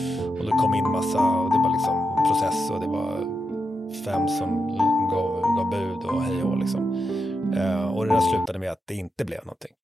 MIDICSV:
0, 0, Header, 1, 3, 480
1, 0, Start_track
1, 0, Key_signature, -1, "major"
1, 0, Tempo, 667408
1, 124, Time_signature, 3, 2, 24, 8
1, 1562, Tempo, 655022
1, 4922, Tempo, 672646
1, 6135, End_track
2, 0, Start_track
2, 0, Title_t, "Music box"
2, 0, Program_c, 0, 10
2, 370, Note_on_c, 0, 81, 77
2, 592, Note_off_c, 0, 81, 0
2, 613, Note_on_c, 0, 84, 79
2, 849, Note_on_c, 0, 82, 84
2, 858, Note_off_c, 0, 84, 0
2, 1086, Note_on_c, 0, 81, 84
2, 1095, Note_off_c, 0, 82, 0
2, 1324, Note_on_c, 0, 79, 80
2, 1332, Note_off_c, 0, 81, 0
2, 1564, Note_on_c, 0, 81, 79
2, 1569, Note_off_c, 0, 79, 0
2, 2731, Note_off_c, 0, 81, 0
2, 3002, Note_on_c, 0, 79, 74
2, 3484, Note_on_c, 0, 81, 75
2, 3494, Note_off_c, 0, 79, 0
2, 3932, Note_off_c, 0, 81, 0
2, 3953, Note_on_c, 0, 82, 77
2, 4432, Note_on_c, 0, 84, 90
2, 4452, Note_off_c, 0, 82, 0
2, 5368, Note_off_c, 0, 84, 0
2, 5882, Note_on_c, 0, 81, 70
2, 6135, Note_off_c, 0, 81, 0
2, 6135, End_track
3, 0, Start_track
3, 0, Title_t, "Felt piano"
3, 0, Program_c, 1, 0
3, 0, Control_c, 1, 64, 127
3, 0, Note_on_c, 1, 41, 55
3, 0, Note_on_c, 1, 48, 43
3, 0, Note_on_c, 1, 57, 51
3, 0, Note_on_c, 1, 60, 45
3, 0, Note_on_c, 1, 77, 56
3, 0, Note_on_c, 1, 79, 53
3, 95, Note_off_c, 1, 41, 0
3, 96, Note_off_c, 1, 57, 0
3, 103, Note_off_c, 1, 79, 0
3, 111, Note_off_c, 1, 60, 0
3, 120, Note_off_c, 1, 48, 0
3, 130, Note_on_c, 1, 41, 52
3, 134, Control_c, 1, 64, 0
3, 140, Note_off_c, 1, 77, 0
3, 241, Control_c, 1, 64, 127
3, 371, Note_on_c, 1, 48, 45
3, 610, Note_on_c, 1, 57, 52
3, 852, Note_on_c, 1, 60, 55
3, 1078, Note_off_c, 1, 48, 0
3, 1089, Note_on_c, 1, 48, 44
3, 1535, Note_off_c, 1, 57, 0
3, 1537, Note_off_c, 1, 41, 0
3, 1543, Note_off_c, 1, 60, 0
3, 1549, Note_off_c, 1, 48, 0
3, 1559, Note_on_c, 1, 50, 58
3, 1571, Control_c, 1, 64, 0
3, 1711, Control_c, 1, 64, 127
3, 1805, Note_on_c, 1, 57, 44
3, 2038, Note_on_c, 1, 62, 52
3, 2281, Note_on_c, 1, 65, 53
3, 2515, Note_off_c, 1, 57, 0
3, 2526, Note_on_c, 1, 57, 46
3, 2967, Note_off_c, 1, 50, 0
3, 2967, Note_off_c, 1, 62, 0
3, 2977, Note_off_c, 1, 65, 0
3, 2987, Note_off_c, 1, 57, 0
3, 2999, Note_on_c, 1, 50, 61
3, 3008, Control_c, 1, 64, 0
3, 3140, Control_c, 1, 64, 127
3, 3237, Note_on_c, 1, 58, 47
3, 3483, Note_on_c, 1, 62, 52
3, 3720, Note_on_c, 1, 70, 54
3, 3950, Note_off_c, 1, 58, 0
3, 3961, Note_on_c, 1, 58, 45
3, 4412, Note_off_c, 1, 50, 0
3, 4414, Note_off_c, 1, 62, 0
3, 4420, Note_off_c, 1, 70, 0
3, 4427, Note_off_c, 1, 58, 0
3, 4440, Note_on_c, 1, 48, 57
3, 4451, Control_c, 1, 64, 0
3, 4580, Control_c, 1, 64, 127
3, 4679, Note_on_c, 1, 55, 49
3, 4922, Note_on_c, 1, 64, 52
3, 5159, Note_on_c, 1, 67, 51
3, 5390, Note_off_c, 1, 55, 0
3, 5401, Note_on_c, 1, 55, 49
3, 5855, Note_off_c, 1, 64, 0
3, 5856, Note_off_c, 1, 48, 0
3, 5862, Note_off_c, 1, 67, 0
3, 5870, Note_off_c, 1, 55, 0
3, 5883, Note_on_c, 1, 41, 56
3, 5893, Control_c, 1, 64, 0
3, 6009, Control_c, 1, 64, 127
3, 6135, Note_off_c, 1, 41, 0
3, 6135, End_track
0, 0, End_of_file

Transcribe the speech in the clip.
Och det kom in massa och det var liksom process och det var fem som gav, gav bud och hej och liksom. Uh, och det där slutade med att det inte blev någonting.